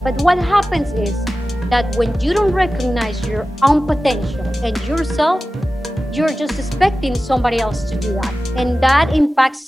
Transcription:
Already playing: G1 G3 A#3 A5
0.19 G1 A4, kick, closed hi-hat
0.41 G1 A#4, kick
0.63 cross-stick, closed hi-hat
0.75 D5, kick, high conga, low conga
0.84 A#1
0.97 high conga
1.06 C5, open hi-hat
1.28 A#4, snare, clap
1.49 closed hi-hat
1.62 cross-stick, high conga
1.71 A1 C5
1.93 closed hi-hat
2.06 low conga
2.15 D5, kick
2.36 cross-stick, closed hi-hat
2.48 kick, high conga, low conga
2.58 A1
2.72 high conga
2.80 open hi-hat
3.02 cross-stick, snare, clap
3.23 cross-stick, closed hi-hat, low conga
3.36 kick, high conga
3.58 closed hi-hat
3.67 G1, kick, closed hi-hat
3.88 G1 F4 D5, kick
4.10 cross-stick, closed hi-hat
4.22 kick, high conga, low conga
4.32 A#1 C5
4.45 high conga
4.54 open hi-hat
4.76 A#4, snare, clap
4.97 closed hi-hat
5.10 cross-stick, high conga
5.41 closed hi-hat
5.54 low conga
5.63 D5, kick
5.85 cross-stick, closed hi-hat
5.97 kick, high conga, low conga
6.18 high conga
6.28 open hi-hat
6.50 G1, cross-stick, snare, clap
6.71 closed hi-hat, low conga
6.84 kick, high conga
7.15 G1 A4, kick, closed hi-hat
7.37 G1 A#4, kick
7.58 cross-stick, closed hi-hat
7.71 D5, kick, high conga, low conga
7.80 A#1
7.92 high conga
8.02 C5, open hi-hat
8.23 A#4, snare, clap
8.45 closed hi-hat
8.58 cross-stick, high conga
8.67 D2 D5
8.71 C5
8.89 closed hi-hat
9.02 low conga
9.10 D5, kick

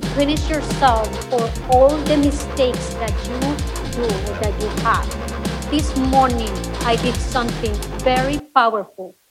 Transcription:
Already playing: C3 G#3 F4 A#4
0.02 G1, snare, closed hi-hat, ride
0.11 snare
0.19 closed hi-hat, ride
0.36 kick, closed hi-hat, ride
0.46 snare
0.54 closed hi-hat, ride
0.62 snare
0.69 snare, closed hi-hat, ride
0.87 C2, kick, snare, closed hi-hat, ride
0.95 snare, closed hi-hat
1.04 closed hi-hat, ride
1.13 snare, closed hi-hat
1.22 closed hi-hat, ride
1.30 snare
1.38 snare, closed hi-hat, ride
1.47 kick
1.55 F1, closed hi-hat, ride
1.64 ride
1.72 A#1 A#3 C#4 C5, kick, closed hi-hat, ride
1.81 ride
1.89 snare, closed hi-hat, ride
1.97 snare
2.06 snare, closed hi-hat, ride
2.23 C#2, kick, closed hi-hat, ride
2.32 snare, closed hi-hat
2.40 closed hi-hat, ride
2.57 closed hi-hat, ride
2.74 C2, snare, closed hi-hat, ride
2.82 snare
2.91 closed hi-hat, ride
3.08 kick, closed hi-hat, ride
3.16 snare
3.25 closed hi-hat, ride
3.33 snare
3.42 snare, closed hi-hat, ride
3.59 A#1, kick, snare, closed hi-hat, ride
3.67 snare, closed hi-hat
3.76 closed hi-hat, ride
3.83 snare
3.93 G#1, closed hi-hat, ride
4.02 snare
4.09 A#1, snare, closed hi-hat, ride
4.18 kick
4.27 F2, closed hi-hat, ride
4.35 ride
4.43 A#1 G4, kick, closed hi-hat, ride
4.53 ride
4.60 snare, closed hi-hat, ride
4.69 snare
4.77 snare, closed hi-hat, ride
4.94 C#2, kick, closed hi-hat, ride
5.03 snare, closed hi-hat
5.11 closed hi-hat, ride
5.28 closed hi-hat, ride
5.45 C2, snare, closed hi-hat, ride
5.54 snare
5.62 closed hi-hat, ride
5.79 kick, closed hi-hat, ride
5.88 snare
5.96 closed hi-hat, ride
6.04 kick, snare
6.13 snare, closed hi-hat, ride
6.22 closed hi-hat
6.30 A#1, kick, snare, closed hi-hat, ride
6.38 snare, closed hi-hat
6.47 closed hi-hat, ride
6.55 snare, closed hi-hat
6.63 closed hi-hat, ride
6.73 snare
6.81 snare, closed hi-hat, ride
6.92 snare
6.98 snare, closed hi-hat, ride
7.03 snare, closed hi-hat, ride
7.07 snare
7.15 F1 C3 G#3 F4 C5, kick, closed hi-hat, crash, ride
7.23 ride
7.32 snare, closed hi-hat, ride
7.40 snare
7.48 snare, closed hi-hat, ride
7.66 G#1, kick, closed hi-hat, ride
7.74 snare, closed hi-hat
7.82 closed hi-hat, ride
7.99 closed hi-hat, ride
8.16 G1, snare, closed hi-hat, ride
8.25 snare
8.33 closed hi-hat, ride

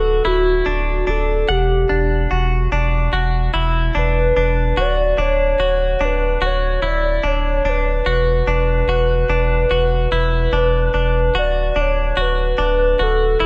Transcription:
Already playing: D1 F#4 A4
0.25 D1 E4 F#4
0.66 D1 D4
1.07 D1 D4 A4
1.49 E1 G4 F#5
1.89 E1 D4
2.31 E1 F#4
2.72 E1 D4
3.13 E1 F#4
3.54 E1 E4
3.95 E1 D4 B4
4.37 E1 D4
4.77 D1 F#4 D5
5.18 D1 D4 C#5
5.59 D1 F#4
6.00 D1 D4
6.05 B4
6.42 D1 F#4
6.46 C#5
6.82 D1 E4
6.87 D5
7.23 D1 D4 C#5
7.65 D1 D4
7.69 B4
8.06 E1 F#4
8.47 E1 D4
8.88 E1 F#4
9.29 E1 D4
9.71 E1 F#4
10.12 E1 E4
10.53 E1 D4
10.57 B4
10.94 E1 D4
11.35 D1 F#4 D5
11.72 D1 D4 D5
11.81 C#5
12.17 D1 F#4
12.22 B4
12.58 D1 D4
12.99 D1 F#4 A4
13.40 D1 E4

